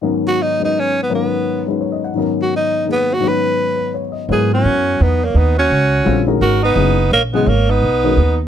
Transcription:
0.01 grand piano G#2 D#3 F#3 B3 C#4 A#4
0.28 tenor saxophone F#4
0.42 tenor saxophone D#4
0.59 grand piano F#3 G#3 C#4 D#4 B4
0.65 tenor saxophone D#4
0.80 tenor saxophone C#4
1.03 tenor saxophone B3
1.09 grand piano G#2 D#3 F#3 B3 C#4 A#4
1.15 tenor saxophone B3
1.67 grand piano F#3 G#3 C#4 D#4 B4
1.81 grand piano C#5
1.92 grand piano D#5
2.04 grand piano F#5
2.14 grand piano G#2 D#3 F#3 B3 C#4
2.19 grand piano A#4
2.42 tenor saxophone F#4
2.56 tenor saxophone D#4
2.85 grand piano D#3 A#3 G#4
2.92 tenor saxophone B3
3.14 tenor saxophone F#4
3.19 grand piano G#2 D#3 F#3 B3
3.24 grand piano C#4 B4
3.28 tenor saxophone B4
3.76 grand piano B4
3.94 grand piano C#5
4.12 grand piano D#5
4.29 upright bass G#2, grand piano F#3 B3 E4 A#4 C#5, tenor saxophone G#4, alto saxophone B4
4.53 tenor saxophone C#4, alto saxophone F#4
4.64 upright bass F#2
5.00 upright bass E2, tenor saxophone B3, alto saxophone D#4
5.24 tenor saxophone A#3, alto saxophone C#4
5.34 upright bass D#2, tenor saxophone B3, alto saxophone D#4
5.58 tenor saxophone C#4, alto saxophone F#4
5.70 upright bass C#2
6.04 upright bass A#1, grand piano D3 G3 C4 F4 A4
6.27 grand piano D#3 G#3 C#4 F#4 A#4
6.41 upright bass G#1, tenor saxophone F#4, alto saxophone A#4
6.62 tenor saxophone B3, alto saxophone D#4
6.75 upright bass F#1, grand piano C#3 F#3 B3 E4 G#4
7.11 upright bass A#1, tenor saxophone A#3, alto saxophone C#4
7.33 grand piano C#3 F#3 B3 E4 G#4, tenor saxophone G#3, alto saxophone B3
7.46 upright bass G#1, tenor saxophone A#3, alto saxophone C#4
7.69 tenor saxophone B3, alto saxophone D#4
7.82 upright bass B1
8.04 grand piano D#3 G#3 C#4 F#4 A#4
8.17 upright bass D#2

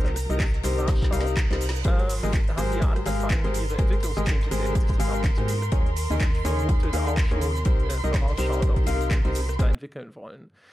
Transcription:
Already playing: fm bass C2, violin section A#4 A#5
0.06 clap, closed hi-hat
0.16 cross-stick, open hi-hat, ride, cabasa
0.30 fm bass C2, upright piano C3 D#4 G4 A#4 D#5, closed hi-hat, cabasa
0.40 kick, snare, clap, closed hi-hat, ride, cabasa
0.53 snare, closed hi-hat
0.63 fm bass C2, upright piano C3 D#4 G4 A#4 C5, snare, open hi-hat, ride, cabasa
0.78 closed hi-hat, cabasa
0.87 kick, snare, closed hi-hat, ride, reverse cymbal, cabasa
1.02 kick, snare, closed hi-hat
1.12 fm bass C2, upright piano C3 D#4 G4 A#4 F5, open hi-hat, ride, cabasa
1.21 snare
1.27 closed hi-hat, cabasa
1.37 kick, snare, clap, closed hi-hat, ride, cabasa
1.50 fm bass C2, upright piano C3 D#4 G4 A#4 C5, snare, closed hi-hat
1.61 open hi-hat, cabasa
1.69 snare
1.75 snare, closed hi-hat, cabasa
1.85 fm bass G#1, upright piano G#3 G4 G#4 A#4 C5, violin section A#4 C6, kick, closed hi-hat, ride, cabasa
1.99 closed hi-hat
2.09 open hi-hat, cabasa
2.23 fm bass G#1, upright piano G#3 G4 G#4 A#4 D#5, snare, closed hi-hat, cabasa
2.33 kick, snare, clap, closed hi-hat, ride, cabasa
2.48 closed hi-hat
2.57 fm bass G#1, upright piano G#3 G4 G#4 A#4 C5, open hi-hat, ride, cabasa
2.72 closed hi-hat, cabasa
2.82 kick, closed hi-hat, ride, cabasa
2.96 cross-stick, closed hi-hat, ride
3.05 fm bass G#1, upright piano G#3 G4 G#4 A#4 F5, open hi-hat, ride, cabasa
3.20 cross-stick, closed hi-hat, cabasa
3.29 kick, snare, clap, closed hi-hat, ride, cabasa
3.44 fm bass G#1, upright piano G#3 G4 G#4 A#4 C5, closed hi-hat
3.54 open hi-hat, ride, cabasa
3.68 snare, closed hi-hat, cabasa
3.79 fm bass G#1, upright piano G#3 G4 G#4 A#4 C5, kick, closed hi-hat, ride, cabasa
3.93 closed hi-hat
4.03 cross-stick, open hi-hat, ride, cabasa
4.17 fm bass G#1, upright piano G#3 G4 G#4 A#4 D#5, closed hi-hat, cabasa
4.26 kick, snare, clap, closed hi-hat, ride, cabasa
4.41 snare, closed hi-hat
4.51 fm bass G#1, upright piano G#3 G4 G#4 A#4 C5, open hi-hat, ride, cabasa
4.65 snare, closed hi-hat, cabasa
4.75 kick, closed hi-hat, ride, cabasa
4.89 kick, closed hi-hat, ride
4.99 fm bass G#1, upright piano G#3 G4 G#4 A#4 F5, open hi-hat, ride, cabasa
5.14 closed hi-hat, ride, cabasa
5.24 kick, snare, clap, closed hi-hat, ride, cabasa
5.38 fm bass G#2, upright piano G#3 G4 G#4 A#4 C5, closed hi-hat
5.48 snare, open hi-hat, ride, cabasa
5.62 cross-stick, closed hi-hat, cabasa
5.72 fm bass D#2, upright piano D#3 D#4 G#4 A#4 C#5, kick, closed hi-hat, ride, cabasa
5.86 closed hi-hat
5.96 open hi-hat, cabasa
6.10 fm bass D#2, upright piano D#3 D#4 G#4 A#4 D#5, snare, closed hi-hat, cabasa
6.20 kick, snare, clap, closed hi-hat, ride, cabasa
6.35 closed hi-hat
6.45 fm bass D#2, upright piano D#3 D#4 G#4 A#4 C#5, open hi-hat, ride, cabasa
6.59 closed hi-hat, cabasa
6.69 kick, closed hi-hat, ride, cabasa
6.83 cross-stick, closed hi-hat, ride
6.93 fm bass D#2, upright piano D#3 D#4 G#4 A#4 F5, open hi-hat, ride, cabasa
7.07 cross-stick, closed hi-hat, cabasa
7.17 kick, snare, clap, closed hi-hat, ride, cabasa
7.31 fm bass D#2, upright piano D#3 D#4 G#4 A#4 C#5, closed hi-hat
7.41 open hi-hat, ride, cabasa
7.55 snare, closed hi-hat, cabasa
7.65 fm bass C2, upright piano C3 D#4 G4 A#4 C5, kick, closed hi-hat, ride, cabasa
7.80 closed hi-hat
7.90 cross-stick, open hi-hat, ride, cabasa
8.04 fm bass C2, upright piano C3 D#4 G4 A#4 D#5, closed hi-hat, cabasa
8.14 kick, snare, clap, closed hi-hat, ride, cabasa
8.28 snare, closed hi-hat
8.37 fm bass C2, upright piano C3 D#4 G4 A#4 C5, open hi-hat, ride, cabasa
8.52 snare, closed hi-hat, cabasa
8.62 kick, closed hi-hat, ride, cabasa
8.76 kick, closed hi-hat, ride
8.87 fm bass C2, upright piano C3 D#4 G4 A#4 F5, open hi-hat, ride, cabasa
9.01 closed hi-hat, ride, cabasa
9.10 kick, snare, clap, closed hi-hat, ride, cabasa
9.25 fm bass C2, upright piano C3 D#4 G4 A#4 C5, closed hi-hat
9.35 snare, open hi-hat, ride, cabasa
9.49 cross-stick, closed hi-hat, cabasa
9.59 fm bass G#1, upright piano G#3 G4 G#4 A#4 C5, kick, closed hi-hat, ride, cabasa

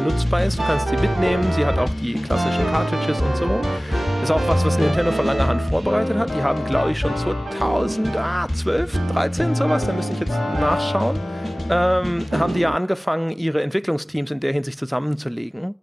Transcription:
Already playing: trombone section A#3 D4 F4, trumpet section A#4 F5
0.00 trumpet section D4 G4
0.09 upright bass A#1, kick, hi-hat pedal, ride
0.25 snare
0.39 snare, ride
0.53 upright bass C2, trombone section A#2 E3 A3, kick, ride
0.57 trumpet section G4 D5 E5 A5
0.85 trombone section A#3 E4 G4, trumpet section E4 A#4 D5 G5
0.98 upright bass A1, kick, hi-hat pedal, ride
1.12 upright bass G1, trumpet section D4 G4 A#4 F5, trombone section F4
1.26 upright bass E1, saxophone section E3 A#3 D4 A4
1.42 upright bass E2, trombone section G3 A#3 E4, trumpet section D4 G4 A#4 E5, kick, snare, ride
1.71 trombone section A#3 E4 G4, trumpet section D5 G5, kick
1.75 trumpet section E4 A#4
1.86 upright bass D2, kick, hi-hat pedal, ride
2.15 snare
2.30 upright bass F2, trombone section A3 C4 F4, trumpet section D#4 A4 C5 F5, kick, snare, ride
2.58 saxophone section G3 D4 D#4 A4, trombone section A3 C4 D#4, kick
2.62 trumpet section C4 G4 A4 D#5
2.74 upright bass A2, kick, hi-hat pedal, ride
2.87 trombone section D#3 A3 D4, trumpet section C4 G4 A4 D5
3.16 upright bass D2, trombone section C3 F#3 C4, trumpet section A#3 F4 F#4 C5, kick, ride
3.47 muted upright bass stroke, kick
3.59 upright bass F#2, trombone section F#3 A#3 D4, kick, hi-hat pedal, ride
3.63 trumpet section C4 F#4 A#4 D5
3.77 upright bass D2
3.88 upright bass C2, trombone section D3 F3 A#3, trumpet section G3 D4 F4 A#4, kick, crash
3.92 saxophone section F3 A#3 D4 G4
4.06 upright bass G2
4.33 trombone section D3 F3 C4, trumpet section A#3 F4 G4 C5, kick
4.50 upright bass F2, kick, hi-hat pedal, ride
4.77 saxophone section E3 A#3 C4 G#4, trombone section F3 A#3 D4, trumpet section A#3 F4 G4 D5, snare, ride
4.93 upright bass C2, trombone section G#3 A#3 E4, trumpet section A#3 G#4 D#5 E5
5.10 snare
5.24 snare
5.38 upright bass D#2, snare, hi-hat pedal
5.68 kick, crash
5.83 upright bass F2, saxophone section D#3 G3 A3 C4, kick
6.27 upright bass D2, saxophone section G3 A3 C4 D#4, kick, hi-hat pedal, ride
6.56 ride
6.71 upright bass A1, saxophone section G3 A3 C4 D4, kick, ride
7.00 saxophone section G3 A3 C4 D4, kick, crash
7.16 upright bass B1, hi-hat pedal
7.44 saxophone section D#3, trumpet section D#4 A4 D5 G5, muted upright bass stroke
7.49 saxophone section A2 C3 G3
7.60 upright bass C2, grand piano A3 C4 D4 D#4 G4, kick, ride
7.89 muted upright bass stroke, snare
8.04 upright bass D2, trumpet section D#4 A4 D5 G5, kick, hi-hat pedal, ride
8.49 upright bass D#2, kick, snare, ride
8.78 kick, ride
8.93 upright bass F2, grand piano A3 C4 D4 D#4 F4, trumpet section D#4 A4 D5 G5, kick, hi-hat pedal, ride
9.37 upright bass A#2, saxophone section D3 F3 G#3 C4, kick, ride
9.67 trumpet section D4 G#4 C5 G5
9.81 upright bass G#2, grand piano G#3 C4 D4 F4 G4, kick, hi-hat pedal, ride
9.97 snare
10.11 snare, ride
10.26 upright bass A#2, saxophone section F3 G#3 C4 D4, kick, ride
10.40 upright bass G#2
10.55 upright bass F2, saxophone section F3 G#3 C4 D4, trumpet section D4 G#4 C5 G5, kick, crash
10.70 upright bass G2, hi-hat pedal
10.85 snare
11.00 saxophone section A2 C3 D#3 G3, snare, ride
11.14 upright bass F2, kick, ride
11.44 snare
11.58 upright bass D#2, kick, hi-hat pedal, ride
12.02 upright bass D2, snare
12.18 snare
12.31 grand piano A3 C4 D4 D#4 G4, snare
12.47 upright bass C2, snare, hi-hat pedal

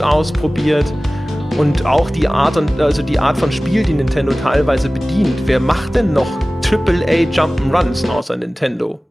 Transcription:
Already playing: clean electric guitar F3 B3 D4
0.11 picked electric bass G1, clean electric guitar F3, kick, closed hi-hat
0.35 clean electric guitar F3, kick, closed hi-hat
0.47 picked electric bass G1
0.58 clean electric guitar D4, snare, closed hi-hat
0.81 picked electric bass G1, clean electric guitar A3, kick, closed hi-hat
0.93 clean electric guitar B3
1.04 picked electric bass G1, clean electric guitar D4, kick, closed hi-hat
1.28 picked electric bass G1, clean electric guitar A3, closed hi-hat
1.40 clean electric guitar B3
1.51 picked electric bass G1, clean electric guitar F3, snare, closed hi-hat
1.75 picked electric bass G1, clean electric guitar B3, kick, open hi-hat
1.98 picked electric bass C2, clean electric guitar G3, kick, closed hi-hat
2.22 clean electric guitar G3, kick, closed hi-hat
2.34 picked electric bass C2
2.45 clean electric guitar E4, snare, closed hi-hat
2.68 picked electric bass C2, clean electric guitar C4, kick, closed hi-hat
2.91 picked electric bass C2, clean electric guitar E4, kick, closed hi-hat
3.14 picked electric bass C2, clean electric guitar C4, kick, closed hi-hat
3.37 picked electric bass C2, clean electric guitar G3, snare, closed hi-hat
3.61 picked electric bass C2, clean electric guitar C4, open hi-hat
3.84 picked electric bass C2, clean electric guitar G3, kick, closed hi-hat
4.07 clean electric guitar G3, kick, closed hi-hat
4.19 picked electric bass C2
4.30 clean electric guitar E4, snare, closed hi-hat
4.54 picked electric bass C2, clean electric guitar C4, kick, closed hi-hat
4.77 picked electric bass C2, clean electric guitar E4, kick, closed hi-hat
5.01 picked electric bass C2, clean electric guitar C4, closed hi-hat
5.24 picked electric bass C2, clean electric guitar G3, snare, closed hi-hat
5.48 picked electric bass C2, clean electric guitar C4, kick, open hi-hat
5.71 picked electric bass F1, clean electric guitar G3, kick, closed hi-hat
5.95 clean electric guitar C4, kick, closed hi-hat
6.06 picked electric bass F1
6.18 clean electric guitar A4, snare, closed hi-hat
6.41 picked electric bass F1, clean electric guitar F4, kick, closed hi-hat
6.64 picked electric bass F1, clean electric guitar A4, kick, closed hi-hat
6.88 picked electric bass F1, clean electric guitar F4, kick, closed hi-hat
7.11 picked electric bass F1, clean electric guitar C4, snare, closed hi-hat
7.35 picked electric bass F1, clean electric guitar F4, open hi-hat
7.58 picked electric bass F1, clean electric guitar G3, kick, closed hi-hat
7.81 clean electric guitar C4, kick, closed hi-hat
7.93 picked electric bass F1
8.04 clean electric guitar A4, snare, closed hi-hat

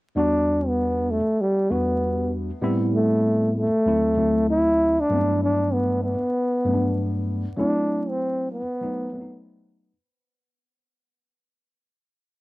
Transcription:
0.15 tine electric piano E2 G3 B3 D4 F#4, trombone D4
0.68 trombone B3
1.11 trombone A3
1.41 trombone G3
1.69 tine electric piano E2 G3 B3 D4 F#4, trombone B3
2.61 tine electric piano A2 G3 B3 C4 E4
2.95 trombone A3
3.57 trombone A3
3.85 tine electric piano D2 F#3 A3 C4 E4
4.16 tine electric piano D2 F#3 A3 C4 E4
4.50 trombone E4
5.00 trombone D4
5.09 tine electric piano G2 F#3 A3 B3 C4
5.18 tine electric piano D4
5.43 trombone D4
5.73 trombone B3
6.04 trombone B3
6.65 tine electric piano G2 F#3 A3 B3 C#4
6.73 tine electric piano D4
7.57 tine electric piano F#3 A3 C4 E4, trombone D4
8.09 trombone C4
8.52 trombone B3
8.81 tine electric piano F#3 A3 B3 D#4
9.12 tine electric piano F#3 A3 B3 C4
9.21 tine electric piano D#4

